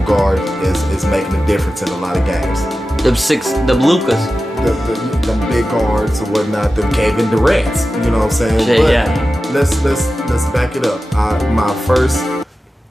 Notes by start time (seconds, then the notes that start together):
Already playing: F3 A#3 D4 F4 G4 A4
0.08 D#2 F3 A#3 D4 A4, closed hi-hat
0.19 D2, kick, closed hi-hat
0.36 F3 C4 D4 A4, closed hi-hat
0.47 snare, closed hi-hat
0.65 F2, kick, closed hi-hat
0.75 D2, snare, closed hi-hat
0.93 closed hi-hat
1.02 F3 C4 D4 A4, kick, closed hi-hat
1.21 closed hi-hat
1.31 D2, closed hi-hat
1.49 closed hi-hat
1.59 kick, closed hi-hat
1.77 closed hi-hat
1.87 snare, closed hi-hat
2.05 closed hi-hat
2.14 C2 F3 C4 D4 E4, kick, closed hi-hat
2.33 A#1, closed hi-hat
2.42 A1 G3 C#4 E4 A4, closed hi-hat
2.61 closed hi-hat
2.71 snare, closed hi-hat
2.89 C#2, closed hi-hat
2.99 A1, snare, closed hi-hat
3.17 closed hi-hat
3.27 closed hi-hat
3.45 G3 C#4 E4 G4, closed hi-hat
3.55 A1, closed hi-hat
3.73 closed hi-hat
3.82 G3 C#4 E4 G4 E5, closed hi-hat
4.01 closed hi-hat
4.11 A2 G3 C#4 E4 A4 G5, snare, closed hi-hat
4.29 A1 A5, closed hi-hat
4.39 closed hi-hat
4.57 B1 G3 C#4 E4 A4, closed hi-hat
4.67 A#1 F3 A#3 D4 A4, kick, closed hi-hat, crash
4.85 closed hi-hat
4.95 snare, closed hi-hat
5.13 C2, kick, closed hi-hat
5.23 A#1, snare, closed hi-hat
5.41 F3 A#3 D4 A4, closed hi-hat
5.51 kick, open hi-hat
5.69 F3 A#3 C#4 G4, closed hi-hat
5.76 A#1 D4, closed hi-hat
5.98 closed hi-hat
6.07 kick, closed hi-hat
6.25 closed hi-hat
6.35 snare, closed hi-hat
6.53 closed hi-hat
6.63 A1, kick, closed hi-hat
6.81 B1 F3 A#3 D4 A4, closed hi-hat
6.91 A#1 F3 A#3 D4 A4, kick, closed hi-hat
7.09 closed hi-hat
7.20 snare, closed hi-hat
7.37 C2, kick, closed hi-hat
7.47 A#1, snare, closed hi-hat
7.65 F3 A#3 D4 E4, closed hi-hat
7.76 kick, open hi-hat
7.93 F3 A#3 D4 A#4, closed hi-hat
8.03 A#1, closed hi-hat
8.22 closed hi-hat
8.31 F5, kick, closed hi-hat
8.50 G5, kick, closed hi-hat
8.59 A5, snare, closed hi-hat
8.78 kick, closed hi-hat
8.88 A1 A#5, kick, closed hi-hat
9.05 D#2 F3 A#3 D4 A4, closed hi-hat
9.15 D2 E3 C4 D4 A4, kick, closed hi-hat
9.21 F3
9.34 closed hi-hat
9.44 snare, closed hi-hat
9.62 F2, kick, closed hi-hat
9.72 D2, snare, closed hi-hat
9.89 F3 C4 D4 C5, closed hi-hat
10.00 kick, open hi-hat
10.18 F3 C4 D4 A4, closed hi-hat
10.28 D2, closed hi-hat
10.46 closed hi-hat
10.56 kick, closed hi-hat
10.74 closed hi-hat
10.84 snare, closed hi-hat
11.02 closed hi-hat
11.12 C2, kick, closed hi-hat
11.30 D#2 F3 C4 D4 F4, closed hi-hat
11.39 D2 F3 C4 D4 G4, closed hi-hat
11.58 closed hi-hat
11.68 snare, closed hi-hat
11.86 F2, closed hi-hat
11.96 D2, snare, closed hi-hat
12.14 F3 C4 D4 A4, closed hi-hat
12.24 open hi-hat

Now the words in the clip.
guard is is making a difference in a lot of games. The six, the Lucas. the, the them big guards or whatnot, them Kevin Durant's. You know what I'm saying? Shit, but yeah. let's let's let's back it up. Uh, my first,